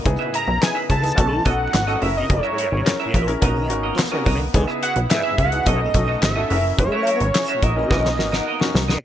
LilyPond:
<<
  \new Staff \with { instrumentName = "Analog synth lead" } { \time 4/4 \key b \major \tempo 4 = 107 r8 ais''8 gis''8 a''4 fis''4 e''16 dis''16 | cis''2 r2 | r8 fis''8 e''8 fis''8 dis''4 e''4 | cis''4. dis''2 r8 | }
  \new Staff \with { instrumentName = "Clean electric guitar" } { \time 4/4 \key b \major r16 <gis' b' e''>16 <gis' b' e''>16 r8 <gis' b' e''>16 <gis' b' e''>16 r8. <fis' a' dis''>16 r8 <fis' a' dis''>16 <fis' ais' e''>16 r16 | r16 <fis' ais' e''>16 <fis' ais' e''>16 r8 <fis' ais' e''>16 <fis' ais' e''>16 r16 <fis' ais' dis''>16 r8 <fis' ais' dis''>16 r16 <fis' ais' dis''>16 <fis' ais' dis''>16 r16 | r16 <gis' b' e''>16 <gis' b' e''>16 r8 <gis' b' e''>16 <gis' b' e''>16 r16 <fis' a' dis''>16 r8 <fis' a' dis''>16 r16 <fis' a' dis''>16 <fis' ais' e''>16 r16 | r16 <fis' ais' e''>16 <fis' ais' e''>16 r8 <fis' ais' e''>16 <fis' ais' e''>16 r16 <fis' ais' dis''>16 r8 <fis' ais' dis''>16 <fis' ais' dis''>16 r8 <fis' ais' dis''>16 | }
  \new Staff \with { instrumentName = "Grand piano" } { \time 4/4 \key b \major <b dis' e' gis'>8 r8 <b dis' e' gis'>16 r8 <b dis' e' gis'>16 <cis' dis' fis' a'>8 <cis' dis' fis' a'>16 r8 <cis' dis' fis' a'>16 <cis' e' gis' ais'>8~ | <cis' e' gis' ais'>8. r16 <cis' e' gis' ais'>16 r8 <cis' e' gis' ais'>16 <cis' dis' fis' ais'>8 <cis' dis' fis' ais'>16 r8 <cis' dis' fis' ais'>16 r8 | <b dis' e' gis'>8 r8 <b dis' e' gis'>16 r8 <b dis' e' gis'>16 <cis' dis' fis' a'>8 <cis' dis' fis' a'>16 r8 <cis' dis' fis' a'>16 <cis' e' gis' ais'>8~ | <cis' e' gis' ais'>8. r16 <cis' e' gis' cis''>16 r8 <cis' e' gis' ais'>16 <cis' dis' fis' ais'>8 <cis' dis' fis' ais'>16 r8 <cis' dis' fis' ais'>16 r8 | }
  \new Staff \with { instrumentName = "Analog synth pad" } { \time 4/4 \key b \major << { <cis e'>2 <a dis'>4. <fis ais'>8~ | <fis ais'>2 <ais dis'>2 | <cis e'>2 <a dis'>4. <fis ais'>8~ | <fis ais'>2 <ais dis'>2 | } \\ { b2 b4. e'8~ | e'2 b2~ | b2.~ b8 e'8~ | e'2 b2 | } >> }
  \new Staff \with { instrumentName = "Analog synth bass" } { \clef bass \time 4/4 \key b \major cis,16 r8 b,,16 r8 cis,8 b,,8 b,,8 gis,,8 fis,,8 | fis,,16 r8 gis,,16 r8 ais,,8 b,,8 gis,,8 r8 bis,,8 | cis,16 r8 b,,16 r8 cis,8 b,,8 b,,8 gis,,8 fis,,8 | fis,,16 r8 gis,,16 r8 ais,,8 b,,8 gis,,8 r8 bis,,8 | }
  \new DrumStaff \with { instrumentName = "Drums" } \drummode { \time 4/4 <hh bd>8 hh8 <hc hh sn>8 <hh bd>16 hh16 <hh bd>8 <hh bd>8 <hc hh sn>8 hho8 | <hh bd>8 hh8 <hc hh sn>8 <hh bd>16 hh16 <hh bd>8 hh8 <hc hh sn>8 <hho bd>8 | <hh bd>8 hh16 hh16 <hc hh sn>8 <hh bd>16 hh16 <hh bd>8 <hh bd>8 <hc hh sn>8 hho8 | <hh bd>8 hh16 hh16 <hc hh sn>8 <hh bd>8 <bd sn>16 sn16 sn16 sn16 r16 sn16 sn16 sn16 | }
>>